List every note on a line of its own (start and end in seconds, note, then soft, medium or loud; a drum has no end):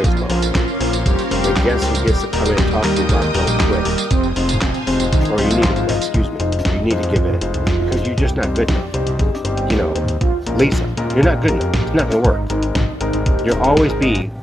0.04 0.26 A#1 medium
0.04 0.21 F3 medium
0.04 2.06 C#4 medium
0.04 0.21 F4 loud
0.04 4.07 A#4 medium
0.04 2.06 F5 medium
0.04 2.06 C6 medium
0.04 kick loud
0.04 closed hi-hat medium
0.04 tambourine medium
0.17 tambourine soft
0.29 0.51 A#1 loud
0.29 0.46 F3 medium
0.29 0.60 A#3 medium
0.29 0.60 C#4 medium
0.29 0.60 F4 medium
0.29 0.46 F4 medium
0.29 0.60 C5 medium
0.29 open hi-hat loud
0.42 closed hi-hat medium
0.42 tambourine medium
0.55 0.66 A#1 medium
0.55 0.71 F3 medium
0.55 0.72 F4 medium
0.55 kick loud
0.55 snare loud
0.55 clap medium
0.55 closed hi-hat medium
0.55 tambourine medium
0.68 tambourine soft
0.80 0.91 A#1 medium
0.80 0.97 F3 medium
0.80 1.28 A#3 medium
0.80 1.28 C#4 medium
0.80 1.28 F4 medium
0.80 0.97 F4 medium
0.80 1.28 C5 loud
0.80 open hi-hat loud
0.93 1.04 A#1 medium
0.93 closed hi-hat medium
0.93 tambourine medium
1.06 1.17 F1 medium
1.06 1.22 G3 medium
1.06 1.22 G4 medium
1.06 kick loud
1.06 closed hi-hat medium
1.06 tambourine medium
1.19 closed hi-hat soft
1.19 tambourine soft
1.31 1.42 F1 medium
1.31 1.97 G3 medium
1.31 1.79 A#3 medium
1.31 1.79 C#4 medium
1.31 1.79 F4 medium
1.31 1.97 G4 loud
1.31 1.79 C5 loud
1.31 open hi-hat loud
1.44 1.55 F1 medium
1.44 closed hi-hat medium
1.44 tambourine medium
1.57 1.79 C#2 loud
1.57 kick loud
1.57 snare loud
1.57 clap medium
1.57 closed hi-hat medium
1.57 tambourine medium
1.69 tambourine soft
1.82 2.04 C#2 loud
1.82 2.01 A#3 medium
1.82 2.01 C#4 medium
1.82 2.01 F4 medium
1.82 2.01 C5 medium
1.82 open hi-hat loud
1.95 closed hi-hat medium
1.95 tambourine medium
2.07 2.18 D#1 loud
2.07 2.24 G3 medium
2.07 2.24 G4 loud
2.07 4.09 D#5 medium
2.07 4.09 G5 medium
2.07 6.10 D#6 medium
2.07 kick loud
2.07 closed hi-hat medium
2.07 tambourine soft
2.20 tambourine soft
2.33 2.55 D#1 loud
2.33 2.63 G3 medium
2.33 2.50 G3 medium
2.33 2.63 A#3 medium
2.33 2.63 D#4 medium
2.33 2.50 G4 medium
2.33 2.63 A#4 medium
2.33 open hi-hat loud
2.46 closed hi-hat medium
2.46 tambourine medium
2.58 2.80 D#1 loud
2.58 2.75 G3 medium
2.58 2.75 G4 medium
2.58 kick loud
2.58 snare loud
2.58 clap medium
2.58 closed hi-hat medium
2.58 tambourine soft
2.71 tambourine soft
2.84 2.95 D#2 medium
2.84 3.32 G3 medium
2.84 3.00 G3 medium
2.84 3.32 A#3 medium
2.84 3.31 D#4 medium
2.84 3.00 G4 medium
2.84 3.32 A#4 loud
2.84 clap medium
2.84 open hi-hat loud
2.96 3.07 D#2 medium
2.96 closed hi-hat medium
2.96 tambourine medium
3.09 3.31 D#2 medium
3.09 3.26 G#3 medium
3.09 3.26 G#4 medium
3.09 kick loud
3.09 closed hi-hat medium
3.09 tambourine soft
3.22 closed hi-hat soft
3.22 tambourine soft
3.34 3.46 D#1 medium
3.34 4.01 G3 medium
3.34 3.82 G3 medium
3.34 3.82 A#3 medium
3.34 3.82 D#4 medium
3.34 4.01 G4 loud
3.34 3.82 A#4 loud
3.34 open hi-hat loud
3.47 3.58 A#1 medium
3.47 closed hi-hat medium
3.47 tambourine medium
3.60 3.82 D#1 medium
3.60 kick loud
3.60 snare loud
3.60 clap medium
3.60 closed hi-hat medium
3.60 tambourine medium
3.73 tambourine soft
3.85 3.96 D#1 medium
3.85 4.04 G3 medium
3.85 4.04 A#3 medium
3.85 4.04 D#4 medium
3.85 4.04 A#4 medium
3.85 open hi-hat loud
3.98 closed hi-hat medium
3.98 tambourine medium
4.11 4.33 F1 loud
4.11 4.27 C3 medium
4.11 4.27 C4 loud
4.11 6.12 C5 medium
4.11 6.12 F5 medium
4.11 6.12 G#5 medium
4.11 kick loud
4.11 closed hi-hat medium
4.11 tambourine soft
4.23 tambourine soft
4.36 4.58 F1 loud
4.36 4.53 C3 medium
4.36 4.67 G#3 medium
4.36 4.53 C4 medium
4.36 4.67 D#4 medium
4.36 4.67 F4 medium
4.36 4.67 C5 medium
4.36 open hi-hat loud
4.49 closed hi-hat medium
4.49 tambourine medium
4.62 4.73 F1 medium
4.62 4.78 C3 medium
4.62 4.78 C4 medium
4.62 kick loud
4.62 snare loud
4.62 clap loud
4.62 closed hi-hat medium
4.62 tambourine soft
4.74 closed hi-hat soft
4.74 tambourine soft
4.87 4.98 F1 medium
4.87 5.04 C3 medium
4.87 5.35 G#3 medium
4.87 5.04 C4 medium
4.87 5.35 D#4 medium
4.87 5.35 F4 medium
4.87 5.35 C5 loud
4.87 open hi-hat loud
5.00 5.11 F1 loud
5.00 closed hi-hat medium
5.00 tambourine medium
5.13 5.24 C2 medium
5.13 5.29 D#3 medium
5.13 5.29 D#4 medium
5.13 kick loud
5.13 closed hi-hat medium
5.13 tambourine soft
5.25 closed hi-hat soft
5.25 tambourine soft
5.38 5.49 C2 medium
5.38 6.04 F3 medium
5.38 5.73 G#3 medium
5.38 5.73 D#4 medium
5.38 6.04 F4 loud
5.38 5.73 F4 medium
5.38 5.73 C5 loud
5.38 open hi-hat loud
5.51 5.62 C2 medium
5.51 closed hi-hat medium
5.51 tambourine medium
5.63 5.85 G#1 loud
5.63 kick loud
5.63 snare loud
5.63 clap medium
5.63 closed hi-hat medium
5.63 tambourine soft
5.76 5.87 G#3 medium
5.76 5.87 D#4 medium
5.76 5.87 F4 medium
5.76 5.87 C5 loud
5.76 closed hi-hat soft
5.76 tambourine soft
5.89 6.00 G#1 loud
5.89 6.37 G#3 loud
5.89 6.37 D#4 medium
5.89 6.37 F4 medium
5.89 6.37 D#5 loud
5.89 open hi-hat loud
6.02 closed hi-hat medium
6.02 tambourine medium
6.14 6.25 F1 loud
6.14 6.31 D#4 loud
6.14 kick loud
6.14 closed hi-hat medium
6.40 6.62 F1 loud
6.40 6.70 G#3 medium
6.40 6.56 D#4 medium
6.40 6.70 D#4 medium
6.40 6.70 F4 medium
6.40 6.70 C5 medium
6.40 closed hi-hat medium
6.52 closed hi-hat medium
6.65 6.87 F1 medium
6.65 6.82 D#4 medium
6.65 kick loud
6.65 snare loud
6.65 closed hi-hat medium
6.90 7.01 F2 medium
6.90 7.38 G#3 medium
6.90 7.07 D#4 medium
6.90 7.38 D#4 medium
6.90 7.38 F4 medium
6.90 7.38 C5 loud
6.90 closed hi-hat medium
7.03 7.14 F2 medium
7.03 closed hi-hat medium
7.16 7.38 F2 medium
7.16 7.33 F4 medium
7.16 kick loud
7.16 closed hi-hat medium
7.41 7.52 F1 medium
7.41 7.89 G#3 medium
7.41 7.89 D#4 medium
7.41 8.07 F4 loud
7.41 7.89 F4 medium
7.41 7.89 C5 loud
7.41 closed hi-hat medium
7.54 7.65 C2 medium
7.54 closed hi-hat medium
7.67 7.89 F1 medium
7.67 kick loud
7.67 snare loud
7.67 closed hi-hat medium
7.92 8.03 F1 medium
7.92 8.11 G#3 medium
7.92 8.11 D#4 medium
7.92 8.11 F4 medium
7.92 8.11 C5 medium
7.92 closed hi-hat medium
8.05 closed hi-hat medium
8.18 8.40 C2 medium
8.18 8.34 G4 loud
8.18 kick loud
8.18 closed hi-hat medium
8.43 8.65 C2 loud
8.43 8.73 G3 medium
8.43 8.73 C4 medium
8.43 8.73 D#4 medium
8.43 8.60 G4 medium
8.43 8.73 C5 medium
8.43 closed hi-hat medium
8.56 closed hi-hat medium
8.68 8.80 C2 medium
8.68 8.85 G4 medium
8.68 kick loud
8.68 snare loud
8.68 closed hi-hat medium
8.94 9.05 C2 medium
8.94 9.42 G3 medium
8.94 9.42 C4 medium
8.94 9.42 D#4 medium
8.94 9.11 G4 medium
8.94 9.42 C5 loud
8.94 closed hi-hat medium
9.07 9.18 C2 medium
9.07 closed hi-hat medium
9.19 9.30 G1 medium
9.19 9.36 G#4 medium
9.19 kick loud
9.19 closed hi-hat medium
9.45 9.56 G1 medium
9.45 9.93 G3 medium
9.45 9.93 C4 medium
9.45 9.93 D#4 medium
9.45 10.11 G4 loud
9.45 9.93 C5 medium
9.45 closed hi-hat medium
9.57 9.68 G1 medium
9.57 closed hi-hat medium
9.70 9.92 D#2 loud
9.70 kick loud
9.70 snare loud
9.70 closed hi-hat medium
9.95 10.17 D#2 medium
9.95 10.15 G3 medium
9.95 10.15 C4 medium
9.95 10.15 D#4 medium
9.95 10.15 C5 medium
9.95 closed hi-hat medium
10.08 closed hi-hat medium
10.21 10.32 A#1 medium
10.21 10.38 F4 loud
10.21 kick loud
10.21 closed hi-hat medium
10.46 10.68 A#1 loud
10.46 10.77 G#3 medium
10.46 10.77 C#4 medium
10.46 10.77 F4 medium
10.46 10.63 F4 medium
10.46 10.77 A#4 medium
10.46 closed hi-hat medium
10.59 closed hi-hat medium
10.72 10.94 A#1 medium
10.72 10.88 F4 medium
10.72 kick loud
10.72 snare loud
10.72 closed hi-hat medium
10.97 11.08 A#2 medium
10.97 11.45 G#3 medium
10.97 11.45 C#4 medium
10.97 11.14 F4 medium
10.97 11.45 F4 medium
10.97 11.45 A#4 loud
10.97 closed hi-hat medium
11.10 11.21 A#2 medium
11.10 closed hi-hat soft
11.23 11.45 A#2 medium
11.23 11.39 G4 medium
11.23 kick loud
11.23 closed hi-hat medium
11.48 11.59 A#1 medium
11.48 11.96 G#3 medium
11.48 11.96 C#4 medium
11.48 11.96 F4 medium
11.48 12.14 G4 loud
11.48 11.96 A#4 loud
11.48 closed hi-hat medium
11.61 11.72 F2 medium
11.61 closed hi-hat soft
11.74 11.96 A#1 medium
11.74 kick loud
11.74 snare loud
11.74 closed hi-hat medium
11.99 12.10 A#1 medium
11.99 12.18 G#3 medium
11.99 12.18 C#4 medium
11.99 12.18 F4 medium
11.99 12.18 A#4 medium
11.99 closed hi-hat medium
12.12 closed hi-hat soft
12.24 12.46 G#1 medium
12.24 12.41 D#4 loud
12.24 kick loud
12.24 closed hi-hat medium
12.50 12.72 G#1 loud
12.50 12.80 G#3 medium
12.50 12.80 C4 medium
12.50 12.80 D#4 medium
12.50 12.67 D#4 medium
12.50 12.80 A#4 medium
12.50 closed hi-hat medium
12.63 closed hi-hat medium
12.75 12.86 G#1 medium
12.75 12.92 D#4 medium
12.75 kick loud
12.75 snare loud
12.75 closed hi-hat medium
13.01 13.12 G#1 medium
13.01 13.49 G#3 medium
13.01 13.49 C4 medium
13.01 13.49 D#4 medium
13.01 13.17 D#4 medium
13.01 13.49 A#4 loud
13.01 closed hi-hat medium
13.13 13.24 G#1 medium
13.13 closed hi-hat soft
13.26 13.37 D#1 medium
13.26 13.43 G4 medium
13.26 kick loud
13.26 closed hi-hat medium
13.39 closed hi-hat soft
13.51 13.62 D#1 medium
13.51 13.87 G#3 medium
13.51 13.87 C4 medium
13.51 13.87 D#4 medium
13.51 14.18 G#4 loud
13.51 13.87 A#4 loud
13.51 closed hi-hat medium
13.64 13.75 D#1 medium
13.64 closed hi-hat soft
13.77 13.99 G#1 medium
13.77 kick loud
13.77 snare loud
13.77 closed hi-hat medium
13.90 14.01 G#3 medium
13.90 14.01 C4 medium
13.90 14.01 D#4 medium
13.90 14.01 A#4 loud
14.02 14.22 G#1 medium
14.02 14.22 G#3 medium
14.02 14.22 D#4 medium
14.02 14.22 F4 medium
14.02 14.22 D#5 loud
14.02 closed hi-hat medium
14.15 closed hi-hat soft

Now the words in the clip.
is low, then guess who gets to come in and talk to you about don't quit? Or you need to quit, excuse me. You need to give in because you're just not good enough. You know, Lisa, you're not good enough. It's not going to work. You'll always be